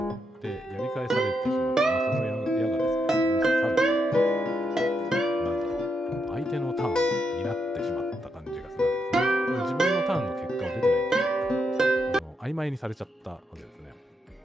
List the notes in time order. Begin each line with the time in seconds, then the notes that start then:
Already playing: G#3
0.10 A2
0.45 G4
0.79 C5
1.10 A3 G4 C5
1.45 C4
1.77 G4 E5
2.12 D3
2.46 E4
2.79 C5
3.09 A3 E5
3.14 E4
3.44 C4 C5
3.77 E4 D5
4.12 E3 G#3 D4 F4 B4
4.46 F4
4.77 B4 E5
5.11 G#3 F4 D5
5.45 D4
5.79 F4
6.12 E3
6.46 F4
6.79 A4
6.96 B4
7.11 G#3 F4
7.44 D4
7.79 F4
8.12 A2
8.46 G4
8.79 B4
9.13 A3 C4 G4
9.47 C4
9.61 F4
9.80 G4 D5
10.15 A2
10.49 G4
10.68 C5
10.83 B4
11.12 A3 G4 D5
11.50 C4
11.79 C5
11.83 G4
12.14 A4